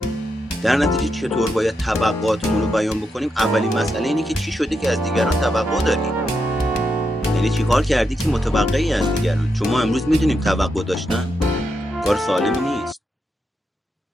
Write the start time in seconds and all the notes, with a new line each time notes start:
0.02 D2, ride
0.50 F2, hi-hat pedal, ride
0.83 G3 C4 F4 A4, kick
0.98 D2, ride
1.30 G3 C4 F4 A4
1.46 E2, hi-hat pedal, ride
1.79 kick, ride
1.94 F2 F3 A#3 D#4 G#4, ride
2.28 ride
2.42 D2 F3 A#3 D#4 G#4, hi-hat pedal, ride
2.75 muted upright bass stroke
2.91 E2, ride
3.39 G#2 G#3 D4 E4 A#4, hi-hat pedal, ride
3.62 G4
3.70 E3 B3 D4 G#4, ride
3.86 D#2 F3 A#3 D4 G4, ride
4.34 G2, hi-hat pedal, ride
4.51 D#2
4.67 D2 F3 G3 A#3 D4
4.82 F2, ride
5.15 F3 A#3 D#4 G4, snare
5.30 D#2, hi-hat pedal, ride
5.63 G3 A#3 D4 F4
5.78 D2 F#3 C4 D4 A4, ride
6.12 F#3 C4 D4 A#4
6.27 C2 D3 A3 C4 F#4, hi-hat pedal, ride
6.60 kick, ride
6.75 A#1, ride
7.23 A1 E3 A3 D4 F#4, hi-hat pedal, ride
7.56 ride
7.71 G1, ride
8.19 F1, hi-hat pedal, ride
8.53 D3 G3 C4 F4
8.68 G1, ride
9.00 D3 G3 C4 F4, snare
9.16 A1, hi-hat pedal, ride
9.64 B1 E3 A3 D4 F#4, ride
10.12 C#2, hi-hat pedal, high tom
10.29 high tom
10.46 high tom
10.60 D#2, floor tom
10.77 floor tom
10.94 floor tom
11.08 F2, snare, hi-hat pedal
11.40 D3 G3 C4 F4 A4, kick, crash
11.56 D2 D3 C4 E4 F4
11.92 F4
12.05 D#2, hi-hat pedal, ride
12.09 A4
12.37 G3 C4 F4 G4 A4, ride
12.53 E2, ride
12.59 F4